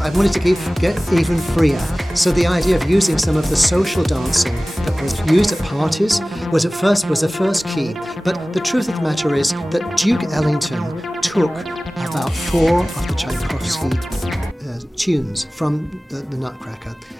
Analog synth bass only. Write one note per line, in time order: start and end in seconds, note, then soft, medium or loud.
0.15 0.22 F1 loud
0.25 0.32 F1 medium
0.46 0.53 F2 medium
0.66 0.73 F2 medium
0.97 1.04 F1 loud
1.07 1.14 F2 medium
1.28 1.35 D#1 medium
1.48 1.55 D#1 medium
1.79 1.86 F1 loud
1.89 1.96 F1 medium
2.10 2.17 F1 medium
2.30 2.38 F1 medium
2.61 2.68 F1 loud
2.72 2.79 F1 medium
2.92 2.99 G#1 medium
3.13 3.20 G#1 medium
3.43 3.51 F1 loud
3.54 3.61 F1 medium
3.74 3.81 F2 medium
3.95 4.02 F2 medium
4.26 4.33 F1 loud
4.36 4.43 F2 medium
4.57 4.64 D#1 medium
4.77 4.84 D#1 medium
5.08 5.15 F1 loud
5.18 5.25 F1 medium
5.39 5.46 F1 medium
5.59 5.66 F1 medium
12.48 12.55 F1 loud
12.58 12.65 F1 medium
12.78 12.85 G#1 medium
12.99 13.06 G#1 medium
13.30 13.37 F1 loud
13.40 13.47 F1 medium
13.61 13.68 F2 medium
13.81 13.88 F2 medium
14.12 14.19 F1 loud
14.22 14.29 F2 medium
14.43 14.50 D#1 medium